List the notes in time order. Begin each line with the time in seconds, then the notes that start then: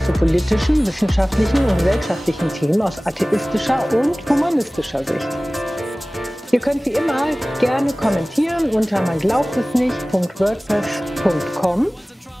Already playing: C2 C3 E4 A4 A#4 D5
0.05 closed hi-hat, shaker
0.15 C2 C3 E4 A4 A#4 D5, kick, closed hi-hat, shaker
0.28 closed hi-hat, shaker
0.38 open hi-hat, shaker
0.52 C2 C3 E4 A4 A#4 D5, closed hi-hat, shaker
0.62 kick, clap, closed hi-hat, shaker
0.75 closed hi-hat, shaker
0.85 open hi-hat, shaker
0.98 closed hi-hat, shaker
1.09 kick, closed hi-hat, shaker
1.22 closed hi-hat, shaker
1.32 C2 C3 E4 A4 A#4 D5, open hi-hat, shaker
1.45 C2 C3 E4 A4 A#4 E5, closed hi-hat, shaker
1.56 clap, closed hi-hat, shaker
1.69 clap, closed hi-hat, shaker
1.79 C2 D3 E4 A4 A#4 D5, open hi-hat, shaker
1.92 clap, closed hi-hat, shaker
2.02 D3 E4 F4 C5 D5, crash, shaker
2.26 shaker
2.39 D3 E4 F4 C5 D5, shaker
2.50 shaker
2.63 shaker
2.73 shaker
2.86 shaker
2.97 shaker
3.10 shaker
3.20 D3 E4 F4 C5 D5, shaker
3.33 D3 E4 F4 C5 E5, shaker
3.43 shaker
3.57 shaker
3.66 D3 E4 F4 C5 D5, shaker
3.80 shaker
3.90 D3 E4 F4 C5 D5, shaker
4.04 shaker
4.14 shaker
4.27 D3 E4 F4 C5 D5, shaker
4.37 shaker
4.50 shaker
4.61 shaker
4.74 shaker
4.84 shaker
4.97 shaker
5.07 D3 E4 F4 C5 D5, shaker
5.20 D3 E4 F4 C5 E5, shaker
5.31 shaker
5.44 shaker
5.54 E4 F4 C5 D5, shaker
5.68 shaker
5.77 A#3 F4 A4 A#4 D5, shaker
6.01 shaker
6.14 A#3 F4 A4 A#4 D5, shaker
6.25 shaker
6.38 shaker
6.48 shaker
6.61 shaker
6.72 shaker
6.85 shaker
6.95 A#3 F4 A4 A#4 D5, shaker
7.08 A#3 F4 A4 A#4 F5, shaker
7.18 shaker
7.32 shaker
7.41 C3 E4 A4 A#4 C5 D5, shaker
7.55 shaker
7.65 C3 E4 A4 A#4 C5 D5, shaker
7.79 shaker
7.89 shaker
8.02 C3 E4 A4 A#4 C5 D5, shaker
8.12 shaker
8.25 shaker
8.36 shaker
8.49 shaker
8.59 shaker
8.72 shaker
8.82 shaker
8.95 C3 E4 A4 A#4 C5 D5, shaker
9.06 shaker
9.19 shaker
9.29 D3 E4 A4 A#4 C5 E5, shaker
9.43 shaker
9.52 D3 E4 F4 C5 D5, shaker
9.76 shaker
9.89 D3 E4 F4 C5 D5, shaker
10.00 shaker
10.13 shaker
10.23 shaker
10.36 shaker
10.47 shaker
10.60 shaker
10.70 D3 E4 F4 C5 D5, shaker
10.83 D3 E4 F4 C5 E5, shaker
10.93 shaker
11.07 shaker
11.16 D3 E4 F4 C5 D5, shaker
11.30 shaker
11.40 D3 E4 F4 C5 D5, shaker
11.54 shaker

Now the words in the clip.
zu politischen, wissenschaftlichen und gesellschaftlichen Themen aus atheistischer und humanistischer Sicht. Ihr könnt wie immer gerne kommentieren unter man glaubt es nicht.wordpress.com